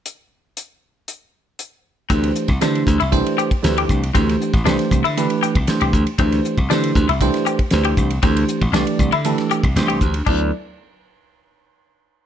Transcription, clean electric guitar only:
X:1
M:4/4
L:1/16
Q:1/4=118
K:Clyd
V:1 name="Clean electric guitar"
z16 | C2 z2 D2 z E2 z G2 z G2 z | C2 z2 D2 z E2 z G2 z G2 z | C2 z2 D2 z E2 z G2 z G2 z |
C2 z2 D2 z E2 z G2 z G2 z | D2 z12 z2 |]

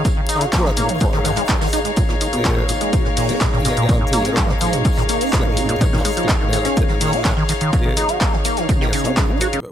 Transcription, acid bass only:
X:1
M:4/4
L:1/16
Q:1/4=125
K:Ebdor
V:1 name="Acid bass" clef=bass
z E, E G B, D, B, E, G, E, E, A, E E, E A, | B,, B,, E, _C, z B,, B,, A, B,, B,, B,, D B,, B,, B,, B,, | D, B,, B, D F, A,, F, B,, D, B,, B, D F, A,, D, B,, | E, E, A, F, E, E, E, D E, E, E, G E, E, E, E, |
G, E, E G B, D, B, E, G, E, D, E D, E G D, |]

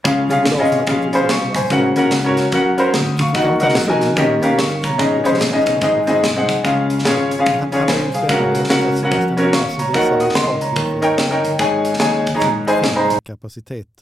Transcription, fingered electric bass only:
X:1
M:4/4
L:1/8
Q:"Swing" 1/4=146
K:Db
V:1 name="Fingered electric bass" clef=bass
D,, C,, A,,,2 B,,,2 C,,2 | D,, E,, D,,2 G,,2 =D,,2 | E,, D,, B,,,2 E,,2 =G,,,2 | A,,, B,,, A,,, G,,, A,,,2 C,,2 |
D,,2 A,,,2 F,,,2 _C,, =C,, | D,,2 D,,2 F,,2 E,, D,, | E,,2 D,,2 E,,2 G,,, =G,,, | A,,,2 E,,2 A,,,2 _C,, =C,, |]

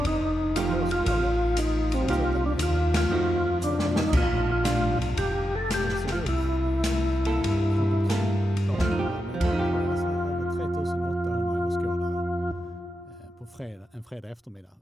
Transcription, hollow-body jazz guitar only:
X:1
M:4/4
L:1/16
Q:"Swing" 1/4=107
K:Fmix
V:1 name="Hollow-body jazz guitar"
z4 [F,A,EG]2 z8 z2 | [B,EG]2 z6 [F,A,E_G]2 z6 | z4 [G,DF]2 z8 z2 | z6 [B,=EA]6 [B,EA]2 z2 |
[F,A,EG] z2 [F,A,EG]12- [F,A,EG]- | [F,A,EG]16 |]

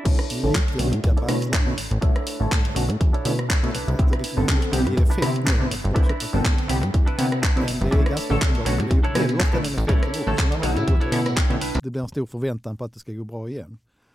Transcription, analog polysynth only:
X:1
M:4/4
L:1/16
Q:"Swing 16ths" 1/4=122
K:Bm
V:1 name="Analog polysynth"
[D,A,CE] z2 [D,A,Ac]3 [D,A,CF] z3 [D,A,CE] z2 [D,A,CE] z2 | [D,A,CE] z2 [D,A,Ac]3 [D,A,CF] z3 [D,A,CE] z2 [D,A,CE] z2 | [D,B,=CE] z2 [D,B,CA]3 [D,B,CG] z3 [D,B,CE] z2 [D,B,CE] z2 | [D,B,=CE] z2 [D,B,CA]3 [D,B,CG] z3 [D,B,CE] z2 [D,B,CE] z2 |
[D,A,CE] z2 [D,A,Ac]3 [D,A,CF] z3 [D,A,CE] z2 [D,A,CE] z2 | [D,A,CE] z2 [D,A,Ac]3 [D,A,CF] z3 [D,A,CE] z2 [D,A,CE] z2 |]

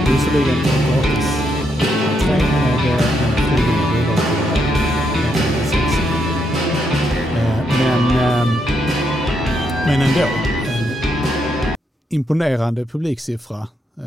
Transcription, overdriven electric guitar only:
X:1
M:4/4
L:1/8
Q:"Swing" 1/4=102
K:Emix
V:1 name="Overdriven electric guitar" clef=bass
D, E, D, D,2 D, A, F, | D, E, D, D, E,3 D, | D, E, D, D, E,3 D, | E,,2 A,, E,, z D,2 E,, |
E,,2 A,, E,, z D,2 E,, |]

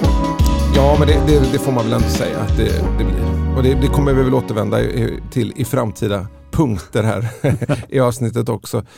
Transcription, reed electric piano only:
X:1
M:4/4
L:1/16
Q:"Swing 16ths" 1/4=86
K:G#m
V:1 name="Reed electric piano"
[E,CDb]6 [CD=G]8- [CDG]2 | [F,CA]6 [F,CA]8- [F,CA]2 | [E,CDb]6 [CD=G]6- [CDG] [CDG]3 |]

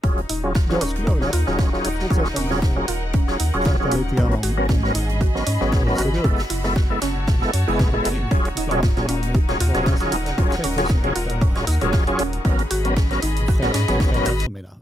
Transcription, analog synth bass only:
X:1
M:4/4
L:1/16
Q:"Swing 16ths" 1/4=116
K:Ebm
V:1 name="Analog synth bass" clef=bass
E,,,2 E,,,4 E,,,4 E,, E,,,3 E,,,2 | E,,,2 E,,,4 E,,,4 E,, E,,,3 E,,,2 | A,,,2 A,,,4 A,,,4 A,, A,,,3 A,,,2 | G,,,2 G,,,4 G,,,4 G,, G,,,3 G,,,2 |
E,,,2 E,,,4 E,,,4 E,, E,,,3 E,,,2 | E,,,2 E,,,4 E,,,4 E,, E,,,3 E,,,2 | A,,,2 A,,,4 A,,,4 A,, A,,,3 A,,,2 |]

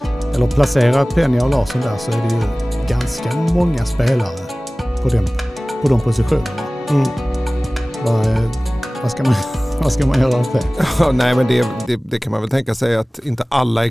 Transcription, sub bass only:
X:1
M:4/4
L:1/16
Q:"Swing 16ths" 1/4=101
K:Amix
V:1 name="Sub bass" clef=bass
A,,,4- A,,, z2 A,,, z A,,, G,,, z4 z | A,,,4- A,,, z2 A,,, z A,,, G,,, z4 z | B,,,4- B,,, z2 B,,, z B,,, A,,, z4 z | B,,,4- B,,, z2 B,,, z B,,, A,,, z4 z |
A,,,4- A,,, z2 A,,, z A,,, G,,, z4 z |]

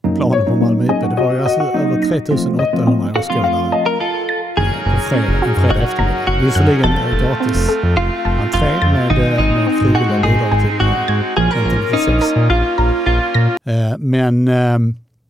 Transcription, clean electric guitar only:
X:1
M:4/4
L:1/16
Q:1/4=106
K:Gblyd
V:1 name="Clean electric guitar"
z6 A G4 G E3 z | z6 G F4 B [F=A]4 | A8 G4 G4 | =A8 F4 F4 |
E2 E4 G2 A4 G4 | A B3 E4 F4 F4 |]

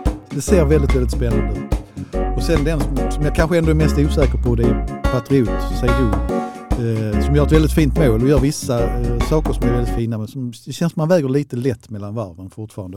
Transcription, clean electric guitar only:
X:1
M:4/4
L:1/16
Q:"Swing 16ths" 1/4=72
K:Dbmix
V:1 name="Clean electric guitar"
z2 [A,DF] [A,DF] z2 [A,DF] [A,DF] z2 [B,DG] [B,DG] z2 [B,DG] [B,DG] | z2 [A,DF] [A,DF] z2 [A,DF] [A,DF] z2 [B,DG] [B,DG] z2 [B,DG] [B,DG] | z2 [A,DF] [A,DF] z2 [A,DF] [A,DF] z2 [B,DG] [B,DG] z2 [B,DG] [B,DG] |]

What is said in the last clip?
det ser väldigt, väldigt spännande ut. Och sen den som, som jag kanske ändå är mest osäker på det är Patriot Seydou. Eh, som gör ett väldigt fint mål och gör vissa eh, saker som är väldigt fina men som, det känns som man väger lite lätt mellan varven fortfarande.